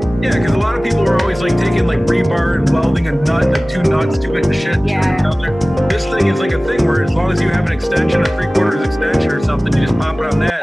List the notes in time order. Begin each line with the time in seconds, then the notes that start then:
Already playing: G#3
0.02 A#1 D3 A#3 F4, kick, shaker
0.31 C4, darbuka dum, shaker
0.48 A#1, mid tom, darbuka ka, darbuka tek, shaker
0.61 kick, shaker
0.77 A#4
0.90 G#1, darbuka ka, shaker
1.06 A#1 C5, darbuka tek, shaker
1.19 finger snap, kick, mid tom, shaker
1.36 darbuka ka, shaker
1.49 A#1 C4, darbuka tek, shaker
1.65 A#3, darbuka ka, shaker
1.78 A#4, kick, shaker
1.94 C4, mid tom
2.08 A#1 A#4, shaker
2.24 darbuka ka, darbuka dum, shaker
2.37 C2 C3 D#3 G3, kick, shaker
2.53 mid tom
2.67 C4, shaker
2.83 C2, darbuka ka, darbuka tek, shaker
2.96 kick, shaker
3.12 A#4
3.25 A#1, mid tom, darbuka ka, shaker
3.41 C2 C5, darbuka tek, shaker
3.55 finger snap, kick, shaker
3.71 shaker
3.84 G1 G4, darbuka ka, darbuka tek, shaker
4.01 D4, mid tom, shaker
4.14 C4, kick, shaker
4.30 A#4, darbuka ka
4.43 G1 F4, darbuka tek, shaker
4.60 shaker
4.73 G1 D3 C4 F4, kick, mid tom, shaker
5.01 C4, darbuka dum, shaker
5.18 G1, darbuka ka, darbuka tek, shaker
5.32 kick, shaker
5.48 A#4, mid tom
5.61 F1, darbuka ka, shaker
5.77 G1 C5, darbuka tek, shaker
5.90 finger snap, kick, shaker
6.06 darbuka ka, shaker
6.19 G2 G4, mid tom, darbuka tek, shaker
6.35 D4, darbuka ka, shaker
6.49 C4, kick, shaker
6.65 A#4
6.78 D2 F4, shaker
6.95 mid tom, darbuka dum, shaker
7.08 G#1 D#3 G#3 C4 G4, kick, shaker
7.37 C4, shaker
7.54 G#1, darbuka ka, darbuka tek, shaker
7.67 kick, mid tom, shaker
7.83 A#4
7.96 D#2, darbuka ka, shaker
8.12 G#1 C5, darbuka tek, shaker
8.25 finger snap, kick, shaker
8.42 mid tom, shaker
8.55 G#2 G4, darbuka ka, darbuka tek, shaker
8.71 D4, shaker
8.84 C4, kick, shaker
9.01 A#4, darbuka ka
9.14 D#2 F4, mid tom, darbuka tek, shaker
9.30 shaker
9.43 A#1 D3 A#3 F4, kick, shaker
9.59 shaker
9.72 C4, darbuka dum, shaker
9.88 A#1, mid tom, darbuka ka, darbuka tek, shaker
10.02 kick, shaker
10.18 A#4
10.31 G#1, darbuka ka, darbuka tek, shaker